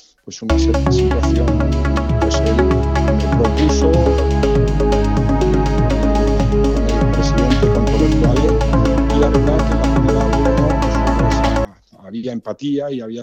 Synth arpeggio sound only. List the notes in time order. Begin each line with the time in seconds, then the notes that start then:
0.50 C#4
0.74 C#4
0.86 C#4
1.11 C#4
1.23 C#4
1.48 C#4
1.60 C#4
1.85 C#4
1.97 C#4
2.22 C#4
2.34 C#4
2.59 C#4
2.71 C#4
2.95 C#4
3.08 C#4
3.32 C#4
3.45 C#4
3.69 C#4
3.82 C#4
4.06 C#4
4.18 C#4
4.43 C#4
4.55 C#4
4.80 C#4
4.92 C#4
5.17 C#4
5.29 C#4
5.54 C#4
5.66 C#4
5.91 C#4
6.03 C#4
6.27 C#4
6.40 C#4
6.64 C#4
6.76 C#4
7.01 C#4
7.13 C#4
7.38 C#4
7.50 C#4
7.75 C#4
7.87 C#4
8.12 C#4
8.24 C#4
8.36 C#4
8.49 C#4
8.61 C#4
8.73 C#4
8.85 C#4
8.98 C#4
9.10 C#4
9.22 C#4
9.35 C#4
9.47 C#4
9.59 C#4
9.72 C#4
9.84 C#4
9.96 C#4
10.08 C#4
10.21 C#4
10.33 C#4
10.45 C#4
10.58 C#4
10.70 C#4
10.82 C#4
10.95 C#4
11.07 C#4
11.19 C#4
11.31 C#4
11.44 C#4
11.56 C#4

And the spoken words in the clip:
pues una situación, pues él me propuso, tenía una reunión con el, con el presidente, con Roberto Ale, y la verdad que en la primera reunión pues hubo esa, había empatía y había